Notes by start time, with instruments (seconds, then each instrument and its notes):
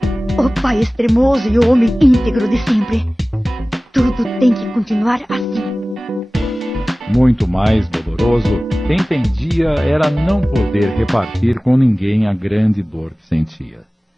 0.02 analog synth bass E1, clean electric guitar G3 D4 F#4, tine electric piano G3 E4 F#4 D5, kick, closed hi-hat
0.17 muted clean electric guitar stroke
0.28 clean electric guitar G3 D4 F#4, kick, closed hi-hat
0.42 analog synth bass B1, clean electric guitar G3 D4 F#4
0.55 analog synth bass G1, muted clean electric guitar stroke, snare, clap, closed hi-hat
0.68 clean electric guitar G3 D4 F#4
0.81 muted clean electric guitar stroke, kick, closed hi-hat
0.95 muted clean electric guitar stroke
1.09 kick, closed hi-hat
1.22 analog synth bass B1, muted clean electric guitar stroke
1.34 clean electric guitar G3 D4 F#4, closed hi-hat
1.48 analog synth bass D2, muted clean electric guitar stroke
1.61 analog synth bass E2, muted clean electric guitar stroke, snare, clap, closed hi-hat
1.75 clean electric guitar G3 D4 F#4
1.87 analog synth bass E1, tine electric piano G3 E4 F#4 D5, muted clean electric guitar stroke, closed hi-hat
2.01 analog synth bass A#1, muted clean electric guitar stroke, kick
2.13 analog synth bass A1, tine electric piano A3 C4 F#4 B4, clean electric guitar C4 F#4 B4, kick, closed hi-hat
2.28 muted clean electric guitar stroke
2.40 clean electric guitar C4 F#4 B4, closed hi-hat
2.54 analog synth bass A1, clean electric guitar C4 F#4 C5
2.66 muted clean electric guitar stroke, snare, clap, closed hi-hat
2.81 clean electric guitar C4 F#4 B4
2.93 analog synth bass E2, muted clean electric guitar stroke, closed hi-hat
3.07 muted clean electric guitar stroke
3.19 analog synth bass A2, kick, closed hi-hat
3.33 analog synth bass A2, muted clean electric guitar stroke
3.45 clean electric guitar C4 F#4 B4, kick, closed hi-hat
3.59 analog synth bass A1, muted clean electric guitar stroke
3.72 muted clean electric guitar stroke, snare, clap, closed hi-hat
3.86 muted clean electric guitar stroke
3.98 analog synth bass F1, tine electric piano A3 C4 F#4 B4, clean electric guitar C4 F#4 C5, kick, closed hi-hat
4.12 clean electric guitar C4 F#4 B4
4.24 tine electric piano G3 E4 F#4 D5, clean electric guitar G3 D4 F#4
4.39 muted clean electric guitar stroke
4.50 clean electric guitar G3 D4 F#4
4.65 clean electric guitar G3 D4 F#4
4.77 muted clean electric guitar stroke
4.90 clean electric guitar G3 D4 F#4
5.03 muted clean electric guitar stroke
5.18 muted clean electric guitar stroke
5.29 tine electric piano G3 D4 F#4 B4
5.44 muted clean electric guitar stroke
5.56 clean electric guitar B3 D4 F#4
5.70 muted clean electric guitar stroke
5.82 muted clean electric guitar stroke
5.96 clean electric guitar B3 D4 F#4
6.08 tine electric piano G3 D4 F#4 B4, muted clean electric guitar stroke
6.22 muted clean electric guitar stroke
6.34 analog synth bass E1, tine electric piano A3 D4 E4 A#4, clean electric guitar B3 D4 A4, kick, closed hi-hat, crash
6.42 tine electric piano B4
6.48 muted clean electric guitar stroke
6.60 clean electric guitar B3 D4 A4, closed hi-hat
6.74 analog synth bass G1, clean electric guitar B3 D4 B4
6.87 muted clean electric guitar stroke, snare, clap, closed hi-hat
7.01 clean electric guitar B3 D4 A4
7.13 analog synth bass A1, muted clean electric guitar stroke, closed hi-hat
7.27 muted clean electric guitar stroke
7.40 kick, closed hi-hat
7.53 analog synth bass E1, muted clean electric guitar stroke
7.65 analog synth bass E2, clean electric guitar B3 D4 A4, kick, closed hi-hat
7.80 muted clean electric guitar stroke
7.92 muted clean electric guitar stroke, snare, clap, closed hi-hat
8.06 analog synth bass A1, muted clean electric guitar stroke
8.18 analog synth bass F#1, tine electric piano A3 D4 E4 B4, clean electric guitar B3 D4 B4, kick, closed hi-hat
8.32 analog synth bass F1, clean electric guitar B3 D4 A4
8.44 analog synth bass E1, tine electric piano A3 D4 E4 B4, clean electric guitar B3 D4 A4, kick, closed hi-hat
8.58 muted clean electric guitar stroke
8.70 clean electric guitar B3 D4 A4, kick, closed hi-hat
8.85 analog synth bass B1, clean electric guitar B3 D4 A4
8.97 muted clean electric guitar stroke, snare, clap, closed hi-hat
9.11 clean electric guitar B3 D4 A4
9.23 analog synth bass B1, muted clean electric guitar stroke, kick, closed hi-hat
9.38 muted clean electric guitar stroke
9.51 kick, closed hi-hat
9.64 analog synth bass E1, muted clean electric guitar stroke
9.76 analog synth bass E2, clean electric guitar B3 D4 A4, closed hi-hat
9.90 muted clean electric guitar stroke
10.03 tine electric piano B4 D5, muted clean electric guitar stroke, snare, clap, closed hi-hat
10.17 analog synth bass B1, clean electric guitar B3 D4 A4, tine electric piano E5
10.29 analog synth bass C#2, tine electric piano B4 D5, muted clean electric guitar stroke, closed hi-hat
10.43 analog synth bass C2, tine electric piano G4 B4, muted clean electric guitar stroke, kick
10.55 analog synth bass B1, tine electric piano A3 D4 F#4 B4, clean electric guitar D4 F#4 A4, kick, closed hi-hat
10.70 muted clean electric guitar stroke
10.82 clean electric guitar D4 F#4 A4, closed hi-hat
10.96 analog synth bass D2, clean electric guitar D4 F#4 B4
11.08 muted clean electric guitar stroke, snare, clap, closed hi-hat
11.22 clean electric guitar D4 F#4 A4
11.34 analog synth bass F#2, muted clean electric guitar stroke, closed hi-hat
11.48 muted clean electric guitar stroke